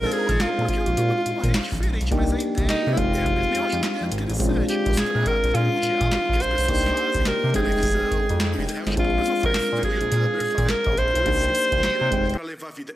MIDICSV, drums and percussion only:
0, 0, Header, 1, 2, 480
1, 0, Start_track
1, 0, Tempo, 571429
1, 1778, Time_signature, 4, 2, 24, 8
1, 10397, End_track
2, 0, Start_track
2, 0, Title_t, "Drums"
2, 97, Note_on_c, 9, 42, 75
2, 181, Note_off_c, 9, 42, 0
2, 243, Note_on_c, 9, 42, 52
2, 245, Note_on_c, 9, 36, 97
2, 327, Note_off_c, 9, 42, 0
2, 329, Note_off_c, 9, 36, 0
2, 335, Note_on_c, 9, 42, 83
2, 336, Note_on_c, 9, 38, 120
2, 340, Note_on_c, 9, 39, 92
2, 419, Note_off_c, 9, 42, 0
2, 420, Note_off_c, 9, 38, 0
2, 424, Note_off_c, 9, 39, 0
2, 576, Note_on_c, 9, 42, 67
2, 578, Note_on_c, 9, 36, 83
2, 660, Note_off_c, 9, 42, 0
2, 662, Note_off_c, 9, 36, 0
2, 725, Note_on_c, 9, 42, 54
2, 809, Note_off_c, 9, 42, 0
2, 817, Note_on_c, 9, 42, 61
2, 901, Note_off_c, 9, 42, 0
2, 1058, Note_on_c, 9, 42, 71
2, 1142, Note_off_c, 9, 42, 0
2, 1206, Note_on_c, 9, 36, 92
2, 1206, Note_on_c, 9, 42, 54
2, 1290, Note_off_c, 9, 36, 0
2, 1290, Note_off_c, 9, 42, 0
2, 1295, Note_on_c, 9, 38, 112
2, 1295, Note_on_c, 9, 42, 75
2, 1300, Note_on_c, 9, 39, 104
2, 1379, Note_off_c, 9, 38, 0
2, 1379, Note_off_c, 9, 42, 0
2, 1384, Note_off_c, 9, 39, 0
2, 1446, Note_on_c, 9, 36, 86
2, 1530, Note_off_c, 9, 36, 0
2, 1536, Note_on_c, 9, 42, 74
2, 1620, Note_off_c, 9, 42, 0
2, 1687, Note_on_c, 9, 42, 46
2, 1771, Note_off_c, 9, 42, 0
2, 1777, Note_on_c, 9, 36, 104
2, 1778, Note_on_c, 9, 42, 66
2, 1861, Note_off_c, 9, 36, 0
2, 1862, Note_off_c, 9, 42, 0
2, 2018, Note_on_c, 9, 42, 79
2, 2102, Note_off_c, 9, 42, 0
2, 2164, Note_on_c, 9, 42, 51
2, 2166, Note_on_c, 9, 36, 87
2, 2248, Note_off_c, 9, 42, 0
2, 2250, Note_off_c, 9, 36, 0
2, 2258, Note_on_c, 9, 42, 82
2, 2259, Note_on_c, 9, 38, 112
2, 2263, Note_on_c, 9, 39, 91
2, 2342, Note_off_c, 9, 42, 0
2, 2343, Note_off_c, 9, 38, 0
2, 2347, Note_off_c, 9, 39, 0
2, 2498, Note_on_c, 9, 42, 67
2, 2499, Note_on_c, 9, 36, 85
2, 2582, Note_off_c, 9, 42, 0
2, 2583, Note_off_c, 9, 36, 0
2, 2648, Note_on_c, 9, 42, 52
2, 2732, Note_off_c, 9, 42, 0
2, 2739, Note_on_c, 9, 36, 90
2, 2739, Note_on_c, 9, 42, 64
2, 2823, Note_off_c, 9, 36, 0
2, 2823, Note_off_c, 9, 42, 0
2, 2980, Note_on_c, 9, 42, 67
2, 3064, Note_off_c, 9, 42, 0
2, 3128, Note_on_c, 9, 42, 49
2, 3212, Note_off_c, 9, 42, 0
2, 3217, Note_on_c, 9, 38, 122
2, 3217, Note_on_c, 9, 42, 80
2, 3221, Note_on_c, 9, 39, 108
2, 3301, Note_off_c, 9, 38, 0
2, 3301, Note_off_c, 9, 42, 0
2, 3305, Note_off_c, 9, 39, 0
2, 3457, Note_on_c, 9, 42, 69
2, 3541, Note_off_c, 9, 42, 0
2, 3608, Note_on_c, 9, 42, 46
2, 3692, Note_off_c, 9, 42, 0
2, 3696, Note_on_c, 9, 42, 68
2, 3698, Note_on_c, 9, 36, 114
2, 3780, Note_off_c, 9, 42, 0
2, 3782, Note_off_c, 9, 36, 0
2, 3936, Note_on_c, 9, 42, 78
2, 4020, Note_off_c, 9, 42, 0
2, 4084, Note_on_c, 9, 42, 51
2, 4086, Note_on_c, 9, 36, 88
2, 4168, Note_off_c, 9, 42, 0
2, 4170, Note_off_c, 9, 36, 0
2, 4177, Note_on_c, 9, 42, 87
2, 4178, Note_on_c, 9, 38, 113
2, 4183, Note_on_c, 9, 39, 97
2, 4261, Note_off_c, 9, 42, 0
2, 4262, Note_off_c, 9, 38, 0
2, 4267, Note_off_c, 9, 39, 0
2, 4417, Note_on_c, 9, 42, 62
2, 4419, Note_on_c, 9, 36, 83
2, 4501, Note_off_c, 9, 42, 0
2, 4503, Note_off_c, 9, 36, 0
2, 4567, Note_on_c, 9, 42, 50
2, 4651, Note_off_c, 9, 42, 0
2, 4660, Note_on_c, 9, 42, 63
2, 4744, Note_off_c, 9, 42, 0
2, 4899, Note_on_c, 9, 42, 70
2, 4983, Note_off_c, 9, 42, 0
2, 5047, Note_on_c, 9, 36, 97
2, 5047, Note_on_c, 9, 42, 53
2, 5131, Note_off_c, 9, 36, 0
2, 5131, Note_off_c, 9, 42, 0
2, 5137, Note_on_c, 9, 38, 124
2, 5137, Note_on_c, 9, 42, 75
2, 5142, Note_on_c, 9, 39, 101
2, 5221, Note_off_c, 9, 38, 0
2, 5221, Note_off_c, 9, 42, 0
2, 5226, Note_off_c, 9, 39, 0
2, 5288, Note_on_c, 9, 36, 86
2, 5372, Note_off_c, 9, 36, 0
2, 5377, Note_on_c, 9, 42, 67
2, 5461, Note_off_c, 9, 42, 0
2, 5527, Note_on_c, 9, 42, 46
2, 5611, Note_off_c, 9, 42, 0
2, 5615, Note_on_c, 9, 42, 66
2, 5617, Note_on_c, 9, 36, 108
2, 5699, Note_off_c, 9, 42, 0
2, 5701, Note_off_c, 9, 36, 0
2, 5764, Note_on_c, 9, 38, 64
2, 5848, Note_off_c, 9, 38, 0
2, 5856, Note_on_c, 9, 42, 75
2, 5940, Note_off_c, 9, 42, 0
2, 6002, Note_on_c, 9, 42, 53
2, 6005, Note_on_c, 9, 36, 92
2, 6086, Note_off_c, 9, 42, 0
2, 6089, Note_off_c, 9, 36, 0
2, 6093, Note_on_c, 9, 42, 86
2, 6094, Note_on_c, 9, 38, 114
2, 6099, Note_on_c, 9, 39, 87
2, 6177, Note_off_c, 9, 42, 0
2, 6178, Note_off_c, 9, 38, 0
2, 6183, Note_off_c, 9, 39, 0
2, 6335, Note_on_c, 9, 42, 61
2, 6338, Note_on_c, 9, 36, 87
2, 6419, Note_off_c, 9, 42, 0
2, 6422, Note_off_c, 9, 36, 0
2, 6484, Note_on_c, 9, 42, 52
2, 6568, Note_off_c, 9, 42, 0
2, 6575, Note_on_c, 9, 42, 66
2, 6578, Note_on_c, 9, 36, 89
2, 6659, Note_off_c, 9, 42, 0
2, 6662, Note_off_c, 9, 36, 0
2, 6817, Note_on_c, 9, 36, 82
2, 6818, Note_on_c, 9, 42, 67
2, 6901, Note_off_c, 9, 36, 0
2, 6902, Note_off_c, 9, 42, 0
2, 6967, Note_on_c, 9, 42, 54
2, 7051, Note_off_c, 9, 42, 0
2, 7055, Note_on_c, 9, 42, 77
2, 7056, Note_on_c, 9, 38, 115
2, 7060, Note_on_c, 9, 39, 101
2, 7139, Note_off_c, 9, 42, 0
2, 7140, Note_off_c, 9, 38, 0
2, 7144, Note_off_c, 9, 39, 0
2, 7297, Note_on_c, 9, 42, 67
2, 7381, Note_off_c, 9, 42, 0
2, 7448, Note_on_c, 9, 38, 66
2, 7448, Note_on_c, 9, 42, 45
2, 7532, Note_off_c, 9, 38, 0
2, 7532, Note_off_c, 9, 42, 0
2, 7536, Note_on_c, 9, 42, 70
2, 7538, Note_on_c, 9, 36, 112
2, 7620, Note_off_c, 9, 42, 0
2, 7622, Note_off_c, 9, 36, 0
2, 7776, Note_on_c, 9, 42, 71
2, 7860, Note_off_c, 9, 42, 0
2, 7923, Note_on_c, 9, 42, 49
2, 7926, Note_on_c, 9, 36, 94
2, 8007, Note_off_c, 9, 42, 0
2, 8010, Note_off_c, 9, 36, 0
2, 8016, Note_on_c, 9, 42, 87
2, 8017, Note_on_c, 9, 38, 109
2, 8021, Note_on_c, 9, 39, 91
2, 8100, Note_off_c, 9, 42, 0
2, 8101, Note_off_c, 9, 38, 0
2, 8105, Note_off_c, 9, 39, 0
2, 8257, Note_on_c, 9, 42, 66
2, 8259, Note_on_c, 9, 36, 78
2, 8341, Note_off_c, 9, 42, 0
2, 8343, Note_off_c, 9, 36, 0
2, 8406, Note_on_c, 9, 42, 52
2, 8490, Note_off_c, 9, 42, 0
2, 8498, Note_on_c, 9, 42, 63
2, 8582, Note_off_c, 9, 42, 0
2, 8739, Note_on_c, 9, 42, 68
2, 8823, Note_off_c, 9, 42, 0
2, 8887, Note_on_c, 9, 42, 50
2, 8888, Note_on_c, 9, 36, 92
2, 8971, Note_off_c, 9, 42, 0
2, 8972, Note_off_c, 9, 36, 0
2, 8976, Note_on_c, 9, 42, 76
2, 8977, Note_on_c, 9, 38, 125
2, 8981, Note_on_c, 9, 39, 94
2, 9060, Note_off_c, 9, 42, 0
2, 9061, Note_off_c, 9, 38, 0
2, 9065, Note_off_c, 9, 39, 0
2, 9128, Note_on_c, 9, 36, 89
2, 9212, Note_off_c, 9, 36, 0
2, 9219, Note_on_c, 9, 42, 69
2, 9303, Note_off_c, 9, 42, 0
2, 9369, Note_on_c, 9, 42, 48
2, 9453, Note_off_c, 9, 42, 0
2, 9457, Note_on_c, 9, 42, 73
2, 9458, Note_on_c, 9, 36, 112
2, 9541, Note_off_c, 9, 42, 0
2, 9542, Note_off_c, 9, 36, 0
2, 9699, Note_on_c, 9, 42, 74
2, 9783, Note_off_c, 9, 42, 0
2, 9846, Note_on_c, 9, 42, 51
2, 9847, Note_on_c, 9, 36, 97
2, 9930, Note_off_c, 9, 42, 0
2, 9931, Note_off_c, 9, 36, 0
2, 9938, Note_on_c, 9, 42, 83
2, 9939, Note_on_c, 9, 38, 116
2, 9944, Note_on_c, 9, 39, 101
2, 10022, Note_off_c, 9, 42, 0
2, 10023, Note_off_c, 9, 38, 0
2, 10028, Note_off_c, 9, 39, 0
2, 10179, Note_on_c, 9, 36, 87
2, 10179, Note_on_c, 9, 42, 67
2, 10263, Note_off_c, 9, 36, 0
2, 10263, Note_off_c, 9, 42, 0
2, 10328, Note_on_c, 9, 42, 52
2, 10397, Note_off_c, 9, 42, 0
2, 10397, End_track
0, 0, End_of_file